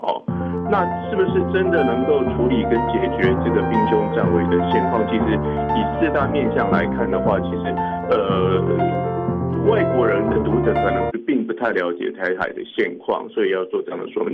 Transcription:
0.28 1.25 F2 soft
0.40 0.60 C4 soft
0.53 0.73 A4 soft
0.66 0.86 F5 soft
0.78 0.98 A5 medium
0.91 1.11 F5 soft
1.03 1.23 C5 soft
1.15 1.28 A4 soft
1.28 2.23 F2 soft
1.40 1.60 C4 soft
1.53 1.72 G4 soft
1.65 1.84 E5 soft
1.77 1.97 G5 medium
1.90 2.09 E5 soft
2.02 2.21 C5 soft
2.14 2.26 G4 soft
2.26 3.21 D2 soft
2.39 2.58 D4 soft
2.51 2.70 A#4 soft
2.63 2.83 F5 soft
2.75 2.95 A#5 medium
2.87 3.07 F5 soft
3.00 3.19 D5 soft
3.12 3.24 A#4 soft
3.24 4.19 E2 medium
3.36 3.56 C4 soft
3.49 3.69 A#4 medium
3.62 3.81 G5 medium
3.74 3.93 A#5 medium
3.86 4.06 G5 medium
3.99 4.18 C5 soft
4.11 4.23 A#4 soft
4.23 5.18 F2 medium
4.35 4.54 C4 soft
4.48 4.67 A4 soft
4.59 4.79 F5 medium
4.71 4.91 A5 medium
4.83 5.03 F5 soft
4.96 5.15 C5 soft
5.08 5.20 A4 soft
5.20 6.16 D2 medium
5.32 5.52 D4 soft
5.45 5.65 A4 soft
5.57 5.77 F5 soft
5.69 5.89 A5 medium
5.82 6.02 F5 soft
5.95 6.15 D5 soft
6.07 6.20 A4 soft
6.20 6.70 A#1 medium
6.32 6.53 D4 soft
6.46 6.66 A#4 soft
6.58 6.71 F5 medium
6.71 7.23 C2 medium
6.84 7.06 C4 soft
6.98 7.19 A#4 soft
7.12 7.25 E5 soft
7.25 8.27 F2 soft
7.38 7.59 C4 soft
7.51 7.72 A4 soft
7.65 7.85 F5 soft
7.77 7.98 A5 medium
7.91 8.12 F5 soft
8.03 8.24 C5 soft
8.17 8.29 A4 soft
8.29 9.26 F2 medium
8.42 8.62 C3 soft
8.55 8.74 F4 soft
8.67 8.87 C5 soft
8.79 8.99 F5 medium
8.91 9.11 C5 soft
9.04 9.24 A4 soft
9.16 9.29 F4 soft
9.28 10.24 F2 soft
9.40 9.60 C3 soft
9.53 9.73 E4 soft
9.65 9.85 C5 soft
9.77 9.97 E5 medium
9.90 10.10 C5 soft
10.02 10.22 G4 soft
10.14 10.27 E4 soft
10.27 11.12 D2 medium
10.40 10.59 D3 soft
10.52 10.71 F4 soft
10.63 10.83 D5 soft
10.76 10.95 F5 medium
10.88 11.07 D5 soft
10.99 11.12 A#4 soft

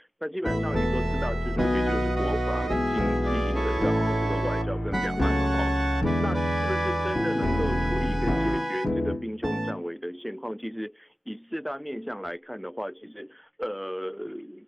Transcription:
0.44 0.69 A1 soft
0.44 0.70 A1 soft
0.44 0.69 A2 soft
0.44 0.69 E3 soft
0.44 0.69 A3 soft
0.44 0.69 B3 soft
0.44 0.69 A4 soft
0.44 0.75 E5 soft
0.44 0.58 B5 medium
0.71 1.54 E1 medium
0.71 1.54 E2 medium
0.71 1.53 E3 medium
0.71 1.54 A3 soft
0.71 1.54 B3 soft
0.76 1.55 A4 medium
0.76 1.55 E5 medium
0.76 1.27 A5 medium
1.56 2.64 B1 medium
1.56 2.65 B1 medium
1.56 2.64 B2 medium
1.56 2.63 D#3 medium
1.56 2.64 F#3 soft
1.56 2.65 B3 soft
1.56 2.14 B4 medium
1.56 2.15 D#5 medium
1.56 1.87 G#5 medium
1.60 2.65 F#4 medium
1.87 2.15 F#5 medium
2.15 2.67 F#4 soft
2.15 2.67 B4 soft
2.15 2.73 D#5 medium
2.69 2.93 B1 soft
2.69 2.93 B2 soft
2.69 2.93 E3 soft
2.69 2.93 G#3 soft
2.69 2.93 B3 soft
2.69 2.93 F#4 soft
2.69 3.78 G#4 medium
2.69 3.27 E5 medium
2.96 3.77 B1 medium
2.96 3.77 B2 medium
2.96 3.76 E3 medium
2.96 3.77 G#3 soft
2.96 3.78 B3 soft
2.96 3.78 F#4 medium
3.26 3.52 D5 medium
3.55 4.61 E4 soft
3.55 4.61 A4 soft
3.55 4.61 C#5 medium
3.79 4.87 A1 medium
3.79 4.86 A2 medium
3.79 4.85 E3 medium
3.79 4.86 A3 medium
3.79 4.87 C#4 medium
3.83 4.88 A4 medium
4.91 5.15 F#1 medium
4.91 5.16 F#2 soft
4.91 5.16 F#3 soft
4.91 5.16 A3 soft
4.91 5.16 C#4 soft
4.91 5.16 A4 soft
4.91 5.19 F#5 medium
4.91 5.06 B5 medium
5.18 5.99 C#2 medium
5.18 5.99 C#3 medium
5.18 5.98 F#3 medium
5.18 5.99 A3 medium
5.18 5.99 C#4 medium
5.18 6.00 C#5 medium
5.18 6.00 F#5 medium
5.18 6.00 A5 medium
5.22 6.00 A4 medium
6.01 7.10 E2 medium
6.01 7.09 D3 medium
6.01 7.10 E3 medium
6.01 7.10 G#3 medium
6.01 7.11 B3 medium
6.01 7.11 E4 medium
6.01 6.33 B4 medium
6.06 6.32 D5 medium
6.06 6.19 G#5 medium
6.34 8.83 B4 medium
6.34 7.13 D5 medium
6.34 8.84 G#5 medium
7.15 7.39 A1 soft
7.15 7.39 A2 soft
7.15 7.39 C#3 soft
7.15 7.39 A3 soft
7.15 7.39 B3 soft
7.15 7.39 E4 soft
7.40 8.24 E1 medium
7.40 8.24 E2 medium
7.40 8.23 C#3 medium
7.40 8.23 A3 soft
7.40 8.24 B3 medium
7.45 8.25 E4 medium
8.27 8.52 A1 medium
8.27 8.52 A2 medium
8.27 8.52 C#3 medium
8.27 8.52 A3 soft
8.27 8.52 B3 medium
8.27 8.52 E4 medium
8.84 9.10 E2 medium
8.84 9.11 E2 medium
8.84 9.09 D3 soft
8.84 9.10 E3 medium
8.84 9.10 G#3 soft
8.84 9.10 B3 soft
8.84 9.10 E4 medium
9.43 9.67 A1 soft
9.43 9.67 A3 soft
9.43 9.67 B3 soft
9.43 9.67 C#4 soft
9.43 9.70 A5 medium

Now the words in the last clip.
那基本上你说四大支柱，也就是国防、经济，然后这个外交跟两岸嘛？哦，那是不是真的能够处理跟解决这个兵凶战危的现况？其实以四大面向来看的话，其实呃。